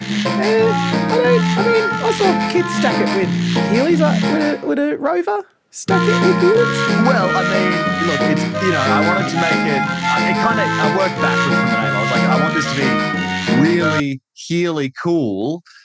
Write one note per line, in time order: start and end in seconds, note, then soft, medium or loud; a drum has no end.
0.00 0.19 C2 medium
0.09 high conga medium
0.25 0.39 C2 medium
0.25 0.49 C4 medium
0.25 0.49 F4 medium
0.25 0.49 C5 medium
0.25 high conga medium
0.25 short guiro medium
0.42 short guiro medium
0.59 1.12 A#1 medium
0.59 0.90 C#4 medium
0.59 long guiro medium
0.91 1.15 C#4 medium
0.91 1.22 D#4 medium
0.91 1.15 F4 medium
0.91 1.16 A#4 medium
0.91 high conga medium
0.91 short guiro medium
1.09 short guiro medium
1.24 1.51 F2 medium
1.24 1.40 F4 medium
1.24 long guiro medium
1.39 1.56 A4 medium
1.56 1.71 C2 medium
1.56 1.81 C#4 medium
1.56 1.81 F4 medium
1.56 1.81 A4 medium
1.56 1.91 A#4 medium
1.56 high conga medium
1.56 short guiro medium
1.75 short guiro medium
1.89 2.44 F1 medium
1.89 2.21 A4 medium
1.89 long guiro medium
2.22 2.47 C4 medium
2.22 2.48 F4 medium
2.22 2.57 A4 medium
2.22 2.48 A4 medium
2.22 high conga medium
2.22 short guiro medium
2.40 short guiro medium
2.55 2.84 C2 medium
2.55 2.87 F4 medium
2.55 long guiro medium
2.73 high conga medium
2.89 3.03 C2 medium
2.89 3.13 C4 medium
2.89 3.13 D#4 medium
2.89 3.14 F4 medium
2.89 3.13 A4 medium
2.89 high conga medium
2.89 short guiro medium
3.06 short guiro medium
3.23 3.76 A#1 medium
3.23 long guiro medium
3.55 3.79 C#4 medium
3.55 3.79 F4 medium
3.55 3.79 A#4 medium
3.55 high conga medium
3.55 short guiro medium
3.74 short guiro medium
3.90 4.16 F2 medium
3.90 long guiro medium
4.06 high conga medium
4.22 4.36 C2 medium
4.22 4.45 C#4 medium
4.22 4.46 F4 medium
4.22 4.46 A#4 medium
4.22 high conga medium
4.22 short guiro medium
4.39 short guiro medium
5.88 6.41 A#1 loud
5.88 6.51 F4 medium
5.88 6.53 A#4 medium
5.88 high conga soft
5.88 long guiro medium
6.21 6.44 C#4 medium
6.21 6.44 F4 medium
6.21 6.44 A#4 medium
6.21 high conga medium
6.21 short guiro medium
6.39 short guiro medium
6.54 6.81 C#2 medium
6.54 7.17 A#4 medium
6.54 7.16 C#5 medium
6.54 high conga soft
6.54 low conga medium
6.54 long guiro medium
6.87 7.13 F2 medium
6.87 7.10 C#4 medium
6.87 7.10 F4 medium
6.87 7.11 G#4 medium
6.87 high conga medium
6.87 short guiro medium
7.05 short guiro medium
7.20 7.73 D#2 loud
7.20 7.51 A#4 medium
7.20 7.51 D#5 loud
7.20 high conga soft
7.20 low conga medium
7.20 long guiro medium
7.53 7.76 D#4 medium
7.53 7.76 F#4 medium
7.53 7.77 A#4 medium
7.53 8.32 D#5 medium
7.53 8.32 F#5 medium
7.53 high conga medium
7.53 short guiro medium
7.70 short guiro medium
7.86 8.13 F#2 loud
7.86 high conga soft
7.86 low conga medium
7.86 long guiro medium
8.19 8.46 A#1 medium
8.19 8.43 D#4 medium
8.19 8.43 F#4 medium
8.19 8.43 A#4 medium
8.19 high conga medium
8.19 low conga medium
8.19 short guiro medium
8.36 short guiro medium
8.52 9.05 G#1 medium
8.52 8.84 C5 medium
8.52 8.84 D#5 loud
8.52 high conga soft
8.52 long guiro medium
8.85 9.08 C4 medium
8.85 9.09 D#4 medium
8.85 9.09 G#4 medium
8.85 9.17 C5 medium
8.85 9.17 F5 medium
8.85 high conga medium
8.85 short guiro medium
9.02 short guiro medium
9.18 9.45 C2 loud
9.18 9.27 D#5 medium
9.18 9.27 F#5 medium
9.18 high conga soft
9.18 low conga medium
9.18 long guiro medium
9.36 9.66 F5 medium
9.36 9.67 G#5 loud
9.50 9.77 D#2 medium
9.50 9.74 C4 medium
9.50 9.74 D#4 medium
9.50 9.75 G#4 medium
9.50 high conga medium
9.50 short guiro medium
9.67 9.84 F5 medium
9.67 9.84 G#5 medium
9.67 short guiro medium
9.84 10.37 F1 medium
9.84 9.92 C5 medium
9.84 9.92 F5 loud
9.84 high conga soft
9.84 low conga medium
9.84 long guiro medium
10.03 10.33 F5 medium
10.03 10.32 A5 loud
10.17 10.40 C4 medium
10.17 10.40 F4 medium
10.17 10.41 A4 medium
10.17 high conga medium
10.17 short guiro medium
10.33 10.96 A4 medium
10.33 10.96 C5 loud
10.33 short guiro medium
10.50 10.77 A1 loud
10.50 high conga soft
10.50 low conga medium
10.50 long guiro medium
10.83 11.10 C2 medium
10.83 11.06 C4 medium
10.83 11.06 F4 medium
10.83 11.06 A4 medium
10.83 10.98 A5 medium
10.83 high conga medium
10.83 short guiro medium
10.99 11.15 F5 medium
10.99 short guiro medium
11.16 11.69 A#1 medium
11.16 11.48 A#4 medium
11.16 11.50 C#5 loud
11.16 high conga soft
11.16 long guiro medium
11.48 11.72 C#4 medium
11.48 11.72 F4 medium
11.48 11.72 A#4 medium
11.48 11.81 C#5 medium
11.48 11.81 F5 loud
11.48 high conga medium
11.48 short guiro medium
11.66 short guiro medium
11.81 12.08 C#2 loud
11.81 12.29 C#5 medium
11.81 12.34 F5 loud
11.81 high conga soft
11.81 low conga medium
11.81 long guiro medium
12.14 12.41 F2 medium
12.14 12.38 C#4 medium
12.14 12.38 F4 medium
12.14 12.38 A#4 medium
12.14 high conga medium
12.14 short guiro medium
12.31 12.62 A#4 medium
12.31 12.62 D#5 loud
12.31 short guiro medium
12.47 13.00 D#2 medium
12.47 high conga soft
12.47 low conga medium
12.47 long guiro medium
12.65 12.72 C#5 medium
12.65 12.72 F5 medium
12.81 13.04 D#4 medium
12.81 13.04 F#4 medium
12.81 13.04 A#4 medium
12.81 13.12 D#5 medium
12.81 13.11 F#5 loud
12.81 high conga medium
12.81 short guiro medium
12.98 short guiro medium
13.13 13.40 F#2 loud
13.13 13.60 F#5 medium
13.13 13.60 A#5 loud
13.13 high conga soft
13.13 low conga medium
13.13 long guiro medium
13.46 13.73 A#1 medium
13.46 13.70 D#4 medium
13.46 13.70 F#4 medium
13.46 13.70 A#4 medium
13.46 high conga medium
13.46 low conga medium
13.46 short guiro medium
13.63 short guiro medium
13.80 14.00 G#1 medium
13.80 14.00 D#4 medium
13.80 14.00 A#4 loud
13.80 high conga soft
13.80 long guiro medium